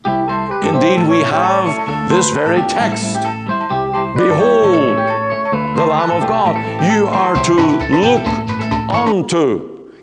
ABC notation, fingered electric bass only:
X:1
M:4/4
L:1/16
Q:"Swing 16ths" 1/4=132
K:C
V:1 name="Fingered electric bass" clef=bass
C,,4- C,, G,, B,,,2 A,,,8 | D,,4- D,, A,,, E,,2 A,,,8 | C,,4- C,, G,, E,,2 A,,,8 | D,,4- D,, A,,, B,,,2 A,,,8 |
C,,2 C,4 B,,,2 A,,,8 |]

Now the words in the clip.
Indeed, we have this very text Behold, the Lamb of God. You are to look unto,